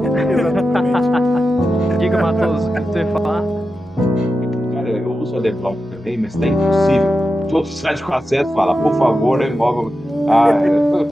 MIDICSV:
0, 0, Header, 1, 3, 480
1, 0, Start_track
1, 0, Tempo, 1197605
1, 638, Time_signature, 4, 2, 24, 8
1, 4451, End_track
2, 0, Start_track
2, 0, Title_t, "Trombone"
2, 0, Program_c, 0, 57
2, 13, Note_on_c, 0, 60, 72
2, 182, Note_on_c, 0, 59, 84
2, 188, Note_off_c, 0, 60, 0
2, 665, Note_on_c, 0, 57, 78
2, 671, Note_off_c, 0, 59, 0
2, 1130, Note_off_c, 0, 57, 0
2, 1141, Note_on_c, 0, 56, 69
2, 1519, Note_off_c, 0, 56, 0
2, 1612, Note_on_c, 0, 54, 61
2, 2385, Note_off_c, 0, 54, 0
2, 2569, Note_on_c, 0, 55, 97
2, 3027, Note_off_c, 0, 55, 0
2, 3368, Note_on_c, 0, 64, 84
2, 3826, Note_off_c, 0, 64, 0
2, 4024, Note_on_c, 0, 62, 84
2, 4451, Note_off_c, 0, 62, 0
2, 4451, End_track
3, 0, Start_track
3, 0, Title_t, "Grand piano"
3, 0, Program_c, 1, 0
3, 0, Control_c, 1, 64, 127
3, 0, Note_on_c, 1, 43, 44
3, 0, Note_on_c, 1, 50, 35
3, 0, Note_on_c, 1, 55, 30
3, 0, Note_on_c, 1, 57, 33
3, 0, Note_on_c, 1, 66, 50
3, 0, Note_on_c, 1, 71, 44
3, 2, Note_on_c, 1, 64, 38
3, 631, Note_off_c, 1, 66, 0
3, 632, Note_on_c, 1, 42, 46
3, 633, Note_off_c, 1, 43, 0
3, 633, Note_on_c, 1, 52, 44
3, 636, Note_off_c, 1, 50, 0
3, 637, Note_on_c, 1, 54, 43
3, 637, Note_on_c, 1, 66, 51
3, 638, Note_on_c, 1, 60, 42
3, 639, Note_off_c, 1, 55, 0
3, 640, Note_off_c, 1, 57, 0
3, 641, Note_off_c, 1, 71, 0
3, 642, Note_off_c, 1, 64, 0
3, 642, Control_c, 1, 64, 0
3, 710, Control_c, 1, 64, 127
3, 1587, Note_off_c, 1, 54, 0
3, 1591, Note_on_c, 1, 47, 44
3, 1593, Note_off_c, 1, 42, 0
3, 1593, Note_on_c, 1, 54, 46
3, 1594, Note_off_c, 1, 52, 0
3, 1595, Note_on_c, 1, 57, 44
3, 1596, Note_off_c, 1, 60, 0
3, 1596, Note_off_c, 1, 66, 0
3, 1596, Note_on_c, 1, 63, 44
3, 1598, Note_on_c, 1, 71, 53
3, 1602, Control_c, 1, 64, 0
3, 1659, Control_c, 1, 64, 127
3, 2541, Note_on_c, 1, 40, 40
3, 2551, Note_on_c, 1, 52, 35
3, 2554, Note_off_c, 1, 47, 0
3, 2554, Note_off_c, 1, 54, 0
3, 2555, Note_off_c, 1, 57, 0
3, 2556, Note_off_c, 1, 63, 0
3, 2557, Note_off_c, 1, 71, 0
3, 2562, Control_c, 1, 64, 0
3, 2563, Note_on_c, 1, 55, 35
3, 2573, Note_on_c, 1, 62, 40
3, 2583, Note_on_c, 1, 66, 44
3, 2632, Control_c, 1, 64, 127
3, 3514, Note_on_c, 1, 50, 37
3, 3519, Note_on_c, 1, 57, 35
3, 3525, Note_on_c, 1, 64, 33
3, 3527, Note_on_c, 1, 67, 41
3, 4451, Note_off_c, 1, 40, 0
3, 4451, Note_off_c, 1, 50, 0
3, 4451, Note_off_c, 1, 52, 0
3, 4451, Note_off_c, 1, 55, 0
3, 4451, Note_off_c, 1, 57, 0
3, 4451, Note_off_c, 1, 62, 0
3, 4451, Note_off_c, 1, 64, 0
3, 4451, Note_off_c, 1, 66, 0
3, 4451, Note_off_c, 1, 67, 0
3, 4451, End_track
0, 0, End_of_file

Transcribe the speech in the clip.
Exatamente. Diga, Matoso, o que tu ia falar? Cara, eu uso a Deblock também, mas tá impossível. Todo site com acesso fala, por favor, remova. Ah, é.